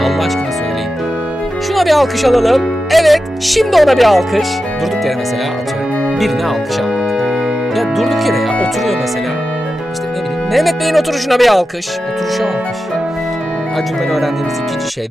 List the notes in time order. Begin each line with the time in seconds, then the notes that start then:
Already playing: F#2 A3 C#4 F#4 A4 E5
0.19 G#5
0.23 F#5
0.45 E2 E4 G#4 D#5
0.71 C#5
0.97 G#3 E4 G#4 B4
1.38 G#4
1.49 F#2 C#4 F#4 G#4
2.01 A3 C#4 F#4 A4
2.55 A3 C#4 F#4
3.07 A3 C#4 F#4
3.59 F#2 A3 C#4 F#4 A4 C#5
3.87 D#5
4.13 E5
4.38 F#5 G#5
4.62 G#2 G#3 B3 G#4 B4 D#5
4.90 E5
5.14 B2 B3 G#4 D#5
5.65 C#3 G#3 C#4 G#4 E5
5.91 D#5
6.16 A2 B4
6.43 C#5
6.67 G#2 B3 D#4 G#4 B4
7.19 B2
7.71 A2 A3 C#4 E4 C#5
7.97 D#5
8.23 F5
8.27 E5
8.47 F#5
8.73 B2 B3 A4 D#5
9.13 E5
9.25 D#3 B3 A4 D#5
9.65 C#5
9.78 E3 B3 G#4 B4
10.82 G#3 B3 G#4
11.86 F#3 A3 A4 C#5
12.64 F#5
12.89 E3 G#3 B3 E4 D#5 E5
13.15 E5
13.40 B2 D#3 D#5
13.67 F#5
13.92 C#3 G#3 C#4 E4 F5
13.96 E5
14.19 C#5
14.43 B2 D#5
14.70 C#5